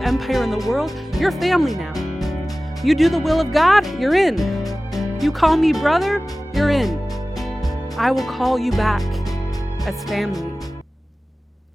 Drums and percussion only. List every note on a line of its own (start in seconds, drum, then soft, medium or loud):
0.05 kick medium
0.05 snare soft
0.33 snare soft
0.60 cross-stick medium
0.60 snare soft
0.86 kick soft
0.86 snare soft
1.13 kick medium
1.13 snare soft
1.40 cross-stick medium
1.40 snare soft
1.67 snare soft
1.94 kick soft
1.94 snare soft
2.21 kick medium
2.21 cross-stick medium
2.21 snare soft
2.48 snare soft
2.75 snare soft
3.02 kick soft
3.02 cross-stick medium
3.02 snare soft
3.29 kick medium
3.29 snare soft
3.56 snare soft
3.83 cross-stick medium
3.83 snare soft
4.10 kick soft
4.10 snare soft
4.37 kick medium
4.37 snare soft
4.65 snare soft
4.92 cross-stick medium
4.92 snare soft
5.19 kick soft
5.19 snare soft
5.46 kick medium
5.46 snare soft
5.73 cross-stick medium
5.73 snare soft
6.00 snare soft
6.27 kick soft
6.27 snare soft
6.54 kick medium
6.54 cross-stick medium
6.54 snare soft
6.82 snare soft
7.09 snare soft
7.36 kick soft
7.36 cross-stick medium
7.36 snare soft
7.63 kick medium
7.63 snare soft
7.90 snare soft
8.17 cross-stick medium
8.17 snare soft
8.44 kick soft
8.44 snare soft
8.71 kick medium
8.71 snare soft
8.98 snare soft
9.25 cross-stick medium
9.25 snare soft
9.52 kick soft
9.52 snare soft
9.79 kick medium
9.79 snare soft
10.06 cross-stick medium
10.06 snare soft
10.33 snare soft
10.60 kick soft
10.60 snare soft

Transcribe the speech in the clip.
empire in the world, you're family now. You do the will of God, you're in. You call me brother, you're in. I will call you back as family.